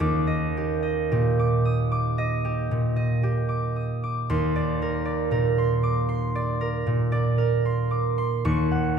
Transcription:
0.00 3.90 D#2 medium
0.00 0.26 D#5 medium
0.00 1.38 D6 medium
0.27 0.81 D#5 medium
0.57 1.11 G4 medium
0.83 2.17 D#5 medium
1.11 2.70 A#2 medium
1.11 2.44 G4 medium
1.39 1.90 D6 medium
1.65 2.10 D#6 medium
1.92 3.48 D6 medium
2.18 2.95 D#5 medium
2.45 3.22 G4 medium
2.71 4.35 A#2 medium
2.96 6.86 D#5 medium
3.23 7.13 G4 medium
3.49 4.02 D6 medium
3.76 4.21 D#6 medium
4.03 5.82 D6 medium
4.30 8.20 D#2 medium
4.30 5.57 C6 medium
4.56 5.04 D5 medium
4.82 5.30 A#4 medium
5.05 6.34 D5 medium
5.31 6.85 A#2 medium
5.31 6.60 A#4 medium
5.58 6.08 C6 medium
5.83 6.27 D6 medium
6.09 7.64 C6 medium
6.35 7.11 D5 medium
6.61 7.37 A#4 medium
6.87 8.48 A#2 medium
7.12 8.48 D5 medium
7.38 8.96 A#4 medium
7.66 8.17 C6 medium
7.91 8.36 D6 medium
8.18 8.48 C6 medium
8.45 8.99 D#2 medium
8.45 8.99 C#6 medium
8.71 8.99 F#5 medium

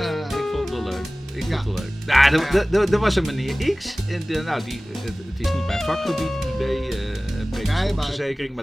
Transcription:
0.00 0.30 G#2 medium
0.00 0.20 A#4 loud
0.30 0.66 F2 medium
0.30 0.66 G#4 medium
0.30 snare soft
0.30 hi-hat pedal medium
0.30 ride medium
0.54 kick soft
0.65 1.03 D#2 medium
0.65 0.71 F4 medium
0.65 ride medium
0.69 1.05 F#4 medium
0.91 snare soft
0.91 ride soft
1.04 1.40 C#2 medium
1.04 hi-hat pedal medium
1.04 ride medium
1.28 ride soft
1.41 1.77 G#1 medium
1.41 snare soft
1.41 ride medium
1.65 kick soft
1.77 2.13 A1 medium
1.77 hi-hat pedal medium
1.77 ride medium
2.02 ride soft
2.14 2.36 C#2 medium
2.14 ride medium
2.27 snare soft
2.38 snare soft
2.38 ride medium
2.51 2.86 A#1 medium
2.51 hi-hat pedal medium
2.74 ride soft
2.87 3.23 C2 medium
2.87 ride medium
3.24 3.60 C#2 medium
3.24 hi-hat pedal medium
3.24 ride medium
3.48 snare soft
3.48 ride soft
3.61 3.83 F2 medium
3.61 ride medium
3.85 muted upright bass stroke soft
3.85 snare soft
3.98 4.34 G#2 medium
3.98 hi-hat pedal medium
3.98 ride medium
4.21 ride soft
4.34 4.70 A#2 medium
4.34 ride medium
4.58 snare soft
4.70 5.07 G#2 medium
4.70 hi-hat pedal medium
4.70 ride medium
4.95 snare soft
4.95 ride soft
5.07 5.43 F#2 medium
5.07 ride medium
5.32 kick medium
5.44 5.80 F2 medium
5.44 5.71 C#5 medium
5.44 snare soft
5.44 hi-hat pedal medium
5.44 ride medium
5.68 5.83 F5 medium
5.68 kick medium
5.80 6.17 D#2 medium
5.80 6.09 D#5 medium
5.80 ride medium
6.05 6.45 C#5 medium
6.05 snare medium
6.18 6.54 C#2 medium
6.18 snare soft
6.18 hi-hat pedal medium
6.18 ride medium
6.42 6.93 C5 medium
6.42 kick medium
6.42 ride medium
6.54 6.77 C2 medium
6.78 muted upright bass stroke soft
6.78 kick soft
6.91 7.27 A#1 medium
6.91 hi-hat pedal medium
6.91 ride medium
7.15 ride soft
7.28 7.64 F1 medium
7.28 ride medium
7.53 snare medium
7.64 8.00 G1 medium
7.64 hi-hat pedal medium
7.64 ride medium
7.89 ride soft
8.01 8.14 A#1 medium
8.01 ride medium

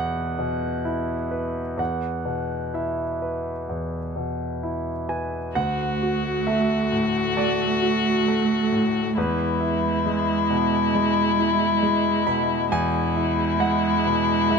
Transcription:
0.00 1.77 E2 soft
0.00 0.38 B2 soft
0.00 0.85 E4 soft
0.00 1.82 A4 medium
0.00 1.31 B4 medium
0.00 1.75 F#5 medium
0.38 1.13 B2 soft
0.85 1.60 E4 soft
1.31 1.79 B4 soft
1.77 3.64 E2 soft
1.77 2.70 F#5 soft
2.25 3.02 B2 soft
2.74 3.50 E4 soft
2.74 5.06 E5 soft
3.22 3.97 B4 soft
3.69 5.52 E2 soft
4.16 4.91 B2 soft
4.63 5.38 E4 soft
5.09 5.56 B4 soft
5.09 5.53 G#5 soft
5.55 7.33 D2 soft
5.55 9.13 A3 soft
5.55 9.13 F#4 soft
5.55 6.43 F#5 medium
6.03 6.74 F#4 soft
6.47 7.19 A3 soft
6.47 7.33 E5 medium
6.92 7.64 A2 soft
7.37 8.09 A3 soft
7.37 9.13 D5 medium
7.82 8.55 F#4 soft
8.28 9.00 A3 soft
8.72 9.17 A2 soft
9.17 10.91 E2 soft
9.17 12.68 G#3 soft
9.17 12.68 E4 medium
9.17 11.79 B4 medium
9.60 10.32 E4 soft
10.06 10.77 G#3 soft
10.50 11.21 B2 soft
10.95 11.65 G#3 soft
11.39 12.10 E4 soft
11.83 12.54 G#3 soft
12.27 12.99 B2 soft
12.27 12.69 B5 medium
12.72 14.47 E2 medium
12.72 14.58 G#3 medium
12.72 14.58 E4 medium
12.72 13.58 G#5 medium
13.16 13.88 E4 soft
13.60 14.33 G#3 soft
13.60 14.46 F#5 medium
14.05 14.58 B2 soft
14.50 14.58 G#3 soft
14.50 14.58 E5 medium

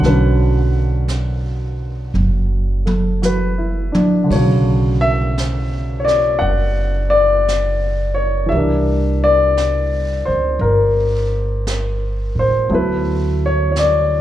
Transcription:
0.00 2.09 B1 medium
0.00 4.23 D3 soft
0.00 4.27 F#3 soft
0.00 4.29 A3 soft
0.00 4.30 F#5 medium
0.00 brush sweep soft
0.00 snare soft
0.06 4.31 C#4 medium
0.06 3.19 B4 medium
1.08 brush sweep soft
1.08 snare soft
1.08 hi-hat pedal soft
2.14 3.91 F#1 medium
2.14 mid tom soft
2.85 3.42 A4 soft
2.85 mid tom soft
3.22 3.91 F#4 soft
3.22 4.34 B4 medium
3.22 hi-hat pedal soft
3.22 mid tom soft
3.58 4.14 E4 soft
3.92 4.48 D4 soft
3.92 muted upright bass stroke soft
3.92 mid tom medium
4.24 8.49 D3 soft
4.24 8.50 F#3 soft
4.31 6.38 B1 medium
4.31 8.52 A3 soft
4.31 5.05 C#5 medium
4.31 brush sweep soft
4.31 kick medium
4.31 ride soft
4.35 8.54 C#3 soft
5.01 5.93 E5 loud
5.38 brush sweep soft
5.38 snare soft
5.38 hi-hat pedal soft
6.00 6.08 C#5 medium
6.05 6.40 D5 medium
6.05 snare soft
6.39 8.47 F#1 medium
6.39 7.14 F#5 medium
6.44 brush sweep soft
7.10 8.19 D5 medium
7.48 brush sweep soft
7.48 snare soft
7.48 hi-hat pedal soft
8.14 8.50 C#5 medium
8.46 12.67 E3 soft
8.46 12.68 G3 soft
8.46 9.24 E5 medium
8.52 10.23 C2 medium
8.52 10.60 A#4 soft
8.52 brush sweep soft
8.57 12.72 D4 soft
9.24 10.31 D5 medium
9.57 brush sweep soft
9.57 snare soft
9.57 hi-hat pedal medium
10.25 10.58 C#2 medium
10.25 10.60 C5 medium
10.59 12.32 G1 medium
10.59 11.61 A#4 medium
10.59 brush sweep soft
11.67 brush sweep soft
11.67 snare soft
11.67 hi-hat pedal medium
12.35 12.67 A2 medium
12.35 12.72 C5 medium
12.69 14.21 D2 medium
12.69 14.21 F#3 soft
12.69 14.21 A3 soft
12.69 14.21 B3 soft
12.69 14.21 E4 medium
12.69 brush sweep soft
12.75 13.46 B4 medium
13.46 13.70 C#5 medium
13.72 13.75 C#5 medium
13.76 14.21 D5 medium
13.76 brush sweep soft
13.76 snare soft
13.76 hi-hat pedal soft

